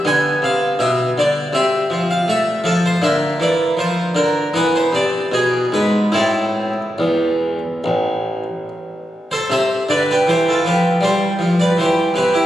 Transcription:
<<
  \new Staff \with { instrumentName = "Harpsichord" } { \time 4/4 \key a \minor \tempo 4 = 79 gis''8 f''8 e''8 d''8 e''8. f''16 e''8 a'16 c''16 | e''8 d''8 c''8 bes'8 b'16 c''16 d''8 gis'8 b'8 | a'2. r8. <a' c''>16 | \key c \major <c'' e''>8 <b' d''>16 <g' b'>16 <g' c''>16 <f' a'>16 <g' b'>8 <g' c''>8. <b' d''>16 <g' c''>8 <g' b'>16 <e' g'>16 | }
  \new Staff \with { instrumentName = "Harpsichord" } { \clef bass \time 4/4 \key a \minor << { b2 c'2 | bes2 b2 | r1 | \key c \major r1 | } \\ { d8 c8 b,8 d8 c8 f8 a8 f8 | d8 e8 f8 d8 e8 c8 b,8 gis,8 | <a, c' e'>4 e,4 a,,4 r4 | c8 d8 e8 f8 g8 f8 e8 c8 | } >> }
>>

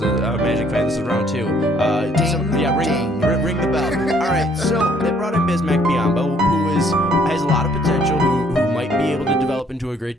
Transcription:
\new Staff \with { instrumentName = "Grand piano" } { \time 3/4 \key c \minor \tempo 4 = 169 << { c''4 d''4 ees''4 | c''4. d''8 ees''4 | f''4. g''8 f''4 | ees''2~ ees''8 f''8 |
\key g \phrygian g''4. ees'''4. | d'''4. c'''4. | b''4. d'''8 b''4 | b''4. g''8 b''8 r8 |
ees''4 f''4 g''4 | } \\ { c,4 <ees c' g'>4 <ees c' g'>4 | g,4 <ees c' g'>4 <ees c' g'>4 | d,4 <g b g'>4 <g b g'>4 | c,4 <g c' g'>4 <g c' g'>4 |
ees,4 <g bes g'>4 <g bes g'>4 | f,4 <f d' aes'>4 <f d' aes'>4 | g,4 <f d' g'>4 <f d' g'>4 | d,4 <f d' g'>4 <f d' g'>4 |
aes,4 <aes c' g'>4 <aes c' g'>4 | } >> }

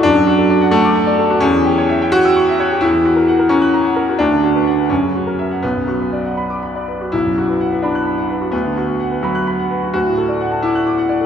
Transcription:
\new Staff \with { instrumentName = "Grand piano" } { \time 6/8 \key b \minor \tempo 4. = 86 << { fis,16 fis16 fis'16 a'16 d''16 fis''16 a''16 d'''16 a''16 d''16 a'16 fis'16 | e,16 e16 g'16 cis''16 e''16 g''16 cis'''16 e'''16 cis'''16 e''16 cis''16 g'16 | e,16 e16 fis'16 ais'16 fis''16 ais'16 ais''16 fis'''16 ais''16 fis''16 ais'16 fis'16 | d,16 d16 fis'16 b'16 fis''16 b'16 fis,16 cis16 fis'16 ais'16 e''16 fis''16 |
b,,16 fis,16 fis'16 b'16 d''16 fis''16 b''16 d'''16 b''16 d''16 b'16 fis'16 | b,,16 fis,16 fis'16 b'16 fis''16 b'16 b''16 fis'''16 b''16 fis''16 b'16 fis'16 | d,16 d16 fis'16 b'16 fis''16 b'16 b''16 fis'''16 b''16 fis''16 b'16 fis'16 | d,16 a,16 a'16 d''16 fis''16 a''16 d'''16 fis'''16 d'''16 fis''16 d''16 a'16 | } \\ { d'4. a4. | cis'4. fis'4. | e'4. cis'4. | d'4. cis'4. |
b4. r4. | e'4. d'4. | b4. fis4. | fis'4. e'4. | } >> }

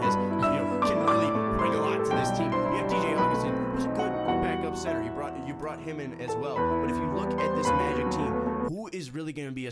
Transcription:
<<
  \new Staff \with { instrumentName = "Grand piano" } { \time 4/4 \key e \minor \tempo 4 = 111 <b' b''>8. <e'' e'''>8. <d'' d'''>8 <d'' d'''>4 <c'' c'''>4 | <g' g''>8. <c'' c'''>8. <b' b''>8 <b' b''>4. <fis' fis''>8 | <fis' fis''>4 <e' e''>2 r8 <a' a''>8 | <b' b''>4. <c'' c'''>8 <b' b''>2 | }
  \new Staff \with { instrumentName = "Grand piano" } { \time 4/4 \key e \minor g,16 b16 e'16 d'16 e'16 b16 a16 e'16 a,16 e'16 a16 g16 e'16 a'16 g'16 a'16 | b,,16 g16 e'16 d'16 e'16 g16 fis16 e'16 b,,16 a16 c'16 b16 c'16 dis'16 c'16 dis'16 | <e, e g b>1 | e,16 e'16 b16 e16 g16 b16 g16 b16 dis,16 fis'16 b16 fis16 a16 b16 a16 b16 | }
>>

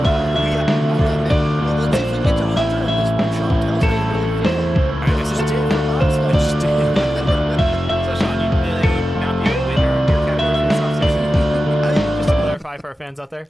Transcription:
<<
  \new Staff \with { instrumentName = "Clean electric guitar" } { \time 4/4 \key d \minor \tempo 4 = 96 e''8 e''4. d''4 c''8 d''8 | e''8 e''4. a'4 c''8. r16 | r8 a'4 c''8 d''4 d''8 d''8 | e''8 e''4. a'4 c''8 d''8~ |
d''8 e''16 e''8. d''2 d''8 | }
  \new Staff \with { instrumentName = "Overdriven electric guitar" } { \time 4/4 \key d \minor <d a d' f'>8 <d a d' f'>8 <d a d' f'>8 <d a d' f'>8 <d a d' f'>8 <d a d' f'>8 <d a d' f'>8 <a, e a c' e'>8 | <a, e a c' e'>8 <a, e a c' e'>8 <a, e a c' e'>8 <a, e a c' e'>8 <a, e a c' e'>8 <a, e a c' e'>8 <a, e a c' e'>8 <a, e a c' e'>8 | <d a d' f'>8 <d a d' f'>8 <d a d' f'>8 <d a d' f'>8 <d a d' f'>8 <d a d' f'>8 <d a d' f'>8 <d a d' f'>8 | <f, c f a c' f'>8 <f, c f a c' f'>8 <f, c f a c' f'>8 <f, c f a c' f'>8 <f, c f a c' f'>8 <f, c f a c' f'>8 <f, c f a c' f'>8 <f, c f a c' f'>8 |
<d a d' f'>8 <d a d' f'>8 <d a d' f'>8 <d a d' f'>8 <d a d' f'>8 <d a d' f'>8 <d a d' f'>8 <a, e a c' e'>8 | }
  \new Staff \with { instrumentName = "Overdriven electric guitar" } { \time 4/4 \key d \minor <d a d' f'>8 <d a d' f'>8 <d a d' f'>8 <d a d' f'>8 <d a d' f'>8 <d a d' f'>8 <d a d' f'>8 <a, e a c' e'>8 | <a, e a c' e'>8 <a, e a c' e'>8 <a, e a c' e'>8 <a, e a c' e'>8 <a, e a c' e'>8 <a, e a c' e'>8 <a, e a c' e'>8 <a, e a c' e'>8 | <d a d' f'>8 <d a d' f'>8 <d a d' f'>8 <d a d' f'>8 <d a d' f'>8 <d a d' f'>8 <d a d' f'>8 <d a d' f'>8 | <f a c' f'>8 <f a c' f'>8 <f a c' f'>8 <f a c' f'>8 <f a c' f'>8 <f a c' f'>8 <f a c' f'>8 <f a c' f'>8 |
<d a d' f'>8 <d a d' f'>8 <d a d' f'>8 <d a d' f'>8 <d a d' f'>8 <d a d' f'>8 <d a d' f'>8 <a, e a c' e'>8 | }
  \new Staff \with { instrumentName = "Picked electric bass" } { \clef bass \time 4/4 \key d \minor d,8 d,8 d,8 d,8 d,8 d,8 bes,,8 a,,8 | a,,8 a,,8 a,,8 a,,8 a,,8 a,,8 e,8 des,8 | d,8 d,8 d,8 d,8 d,8 d,8 c,8 d,8 | f,,8 f,,8 f,,8 f,,8 f,,8 f,,8 c,8 c,8 |
d,8 d,8 d,8 d,8 d,8 d,8 aes,,8 a,,8 | }
  \new DrumStaff \with { instrumentName = "Drums" } \drummode { \time 4/4 <hho bd>4 <hho sn>8 bd8 <hho bd>4 <hho sn>8 bd8 | hho4 <hho sn>8 bd8 <hho bd>4 <hho sn>8 bd8 | <hho bd>4 <hho sn>8 bd8 <hho bd>4 <hho sn>8 bd8 | <hho bd>4 <hho sn>8 bd8 <hho bd>4 <hho sn>8 bd8 |
<hho bd>4 <hho sn>8 bd8 <hho bd>4 <hho sn>8 bd8 | }
>>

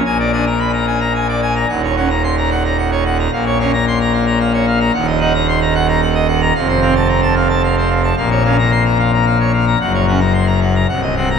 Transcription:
<<
  \new Staff \with { instrumentName = "Pipe organ" } { \time 3/4 \key bes \minor \tempo 4 = 111 aes''16 d''16 aes''16 bes''16 ces'''16 bes''16 aes''16 bes''16 aes''16 d''16 aes''16 bes''16 | ges''16 des''16 ges''16 bes''16 c'''16 bes''16 ges''16 bes''16 ges''16 des''16 ges''16 bes''16 | f''16 des''16 f''16 bes''16 c'''16 bes''16 f''16 bes''16 f''16 des''16 f''16 bes''16 | ges''16 ees''16 ges''16 bes''16 c'''16 bes''16 ges''16 bes''16 ges''16 ees''16 ges''16 bes''16 |
f''16 c''16 f''16 a''16 bes''16 a''16 f''16 a''16 f''16 c''16 f''16 a''16 | f''16 des''16 f''16 bes''16 c'''16 bes''16 f''16 bes''16 f''16 des''16 f''16 bes''16 | ges''16 des''16 ges''16 bes''16 c'''16 bes''16 ges''16 bes''16 ges''16 ees''16 ges''16 bes''16 | }
  \new Staff \with { instrumentName = "Pipe organ" } { \clef bass \time 3/4 \key bes \minor << { bes,8 d'16 r2 r16 | ees,8 des'16 r2 r16 | bes,8 des'16 r2 r16 | ees,8 ees'16 r2 r16 |
f,8 c'16 r2 r16 | bes,8 des'16 r2 r16 | ges,8 des'16 r4 r16 c,8 c'16 r16 | } \\ { bes,,2. | ees,,2. | bes,,2. | ees,,2. |
f,,2. | bes,,2. | ges,,2 c,,4 | } >> }
>>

